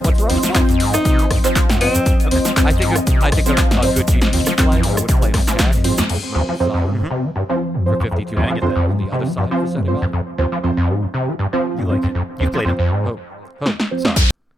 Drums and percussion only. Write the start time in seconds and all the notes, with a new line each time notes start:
0.04 kick, closed hi-hat, shaker
0.18 closed hi-hat, shaker
0.30 open hi-hat
0.43 snare, closed hi-hat, shaker
0.55 kick, clap, closed hi-hat, shaker
0.69 closed hi-hat, shaker
0.80 open hi-hat
0.94 cross-stick, closed hi-hat, shaker
1.05 kick, closed hi-hat, shaker
1.19 closed hi-hat, shaker
1.30 kick, cross-stick, open hi-hat
1.44 clap, closed hi-hat, shaker
1.56 kick, clap, closed hi-hat, shaker
1.70 snare, closed hi-hat, shaker
1.81 open hi-hat
1.95 closed hi-hat, shaker
2.06 kick, closed hi-hat, shaker
2.20 closed hi-hat, shaker
2.31 open hi-hat
2.45 snare, closed hi-hat, shaker
2.56 kick, clap, closed hi-hat, shaker
2.70 closed hi-hat, shaker
2.82 open hi-hat
2.96 cross-stick, closed hi-hat, shaker
3.07 kick, closed hi-hat, shaker
3.21 closed hi-hat, shaker
3.32 kick, cross-stick, open hi-hat
3.46 closed hi-hat, shaker
3.57 kick, clap, closed hi-hat, shaker
3.71 snare, closed hi-hat, shaker
3.83 open hi-hat
3.96 closed hi-hat, shaker
4.08 kick, closed hi-hat, shaker
4.21 snare, closed hi-hat, shaker
4.33 open hi-hat
4.46 cross-stick, snare, closed hi-hat, shaker
4.58 kick, clap, closed hi-hat, shaker
4.72 closed hi-hat, shaker
4.83 open hi-hat
4.97 cross-stick, closed hi-hat, shaker
5.09 kick, closed hi-hat, shaker
5.22 closed hi-hat, shaker
5.34 kick, cross-stick, snare, open hi-hat
5.48 snare, clap, closed hi-hat, shaker
5.59 kick, snare, clap, closed hi-hat, shaker
5.73 closed hi-hat, shaker
5.84 open hi-hat
5.98 snare, closed hi-hat, shaker
6.09 crash
13.66 snare
13.80 snare
14.05 snare
14.16 kick, closed hi-hat, shaker